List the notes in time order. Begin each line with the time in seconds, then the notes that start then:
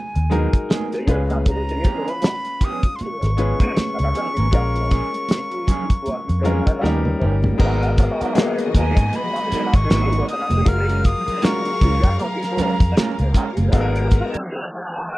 Already playing: G#3 D#4 F#4 B4 G#5
0.15 D#2, muted clean electric guitar stroke, closed hi-hat
0.30 F#3 G#3 B3 D#4 F#4 G#4 A#4, closed hi-hat, low conga
0.53 kick, closed hi-hat
0.69 F#3 B3 D#4 G#4, snare, closed hi-hat, high conga
0.91 muted clean electric guitar stroke, snare, closed hi-hat
1.07 C#2 F3 G#3 B3 C#4 F4 G#4 B4, kick, closed hi-hat
1.29 muted clean electric guitar stroke, closed hi-hat, high conga
1.46 A#5, kick, closed hi-hat, muted conga
1.69 closed hi-hat
1.84 F3 B3 C#4 G#4, kick, closed hi-hat, muted conga
2.08 B5, closed hi-hat
2.22 muted clean electric guitar stroke, snare, closed hi-hat, high conga
2.44 muted clean electric guitar stroke, closed hi-hat
2.60 F3 B3 C#4 G#4, kick, closed hi-hat
2.65 D#6
2.83 muted clean electric guitar stroke, kick, closed hi-hat
2.96 C6, closed hi-hat
3.01 C#6, muted fingered electric bass stroke, muted conga
3.21 G#1, muted clean electric guitar stroke, snare, closed hi-hat
3.37 F3 G#3 B3 C#4 F4 G#4 B4, closed hi-hat
3.59 muted clean electric guitar stroke, kick, closed hi-hat
3.76 muted clean electric guitar stroke, muted fingered electric bass stroke, snare, closed hi-hat, high conga
3.98 C#2, muted clean electric guitar stroke, closed hi-hat
4.14 F3 B3 C#4 G#4, closed hi-hat
4.37 G#1 F3 B3 C#4 A#4, closed hi-hat, high conga
4.51 A#1 G#3 C#4 F4 A#4, kick, closed hi-hat
4.76 closed hi-hat
4.91 F3 A#3 C#4 G#4, kick, closed hi-hat, muted conga
5.14 closed hi-hat
5.29 muted clean electric guitar stroke, snare, closed hi-hat, high conga
5.51 muted clean electric guitar stroke, closed hi-hat
5.67 F3 A#3 C#4 G#4, kick, closed hi-hat, low conga
5.90 muted clean electric guitar stroke, kick, closed hi-hat
6.06 muted fingered electric bass stroke, closed hi-hat, muted conga
6.28 F2, muted clean electric guitar stroke, closed hi-hat
6.43 F3 G#3 A#3 C#4 F4 G#4 A#4, closed hi-hat, low conga
6.67 kick, closed hi-hat
6.81 D#2 D#3 G3 A#3 C#4 D#4 G4 A#4, snare, high conga
7.05 muted clean electric guitar stroke, high tom
7.22 G1 D#3 A#3 C#4 G4, mid tom
7.43 muted clean electric guitar stroke, floor tom, high conga
7.58 G#1 F#3 G#3 B3 D#4 F#4 G#4 A#4 D#5, kick, crash, muted conga
7.83 closed hi-hat
7.98 muted clean electric guitar stroke, kick, closed hi-hat, muted conga
8.20 F#3 B3 D#4 A#4, muted fingered electric bass stroke, closed hi-hat
8.35 G#3 A#3 B3 F#4, muted clean electric guitar stroke, snare, closed hi-hat, high conga
8.58 muted clean electric guitar stroke, closed hi-hat
8.75 D#2 F#3 B3 D#4 A#4 G#5, kick, closed hi-hat
8.97 G#2, kick, closed hi-hat
9.13 B5, muted clean electric guitar stroke, closed hi-hat, muted conga
9.35 muted clean electric guitar stroke, closed hi-hat
9.51 F#3 B3 D#4 A#4, muted fingered electric bass stroke, closed hi-hat
9.74 G#1 C#6, muted clean electric guitar stroke, kick, closed hi-hat
9.90 G#1 F#3 B3 D#4 B4, snare, closed hi-hat, high conga
10.12 closed hi-hat
10.28 D#6, muted clean electric guitar stroke, closed hi-hat
10.50 F1, muted clean electric guitar stroke, closed hi-hat, high conga
10.65 F#1 F#3 G#3 F4 F#4 G#4 A#4 F5 F6, muted clean electric guitar stroke, kick, closed hi-hat
10.88 G#3 C#4 F4 A#4, closed hi-hat
11.04 D#6, muted clean electric guitar stroke, kick, closed hi-hat, muted conga
11.27 muted clean electric guitar stroke, muted fingered electric bass stroke, closed hi-hat
11.41 G#3 C#4 F4 F#4 A#4 C#6, snare, closed hi-hat, high conga
11.65 muted clean electric guitar stroke, closed hi-hat
11.81 C#2 G#3 C#4 F4 A#4, kick, closed hi-hat
12.04 F#2, muted clean electric guitar stroke, kick, closed hi-hat
12.19 A#5, closed hi-hat, muted conga
12.42 muted clean electric guitar stroke, snare, closed hi-hat
12.57 G#3 C#4 F4 A#4, muted fingered electric bass stroke, closed hi-hat, low conga
12.80 F2, kick, closed hi-hat
12.96 G#3 C#4 F4 A#4, muted fingered electric bass stroke, snare, closed hi-hat, high conga
13.19 C#2, muted clean electric guitar stroke, closed hi-hat
13.34 G#3 C#4 F4 A#4, kick, closed hi-hat
13.57 F#1, muted clean electric guitar stroke, closed hi-hat, high conga
13.72 G#1 F#3 G#3 B3 D#4 F#4 A4 A#4 A#5, kick, closed hi-hat
13.81 A#4
13.96 closed hi-hat
14.11 muted clean electric guitar stroke, kick, closed hi-hat, muted conga
14.33 B3 D#4 A#4, closed hi-hat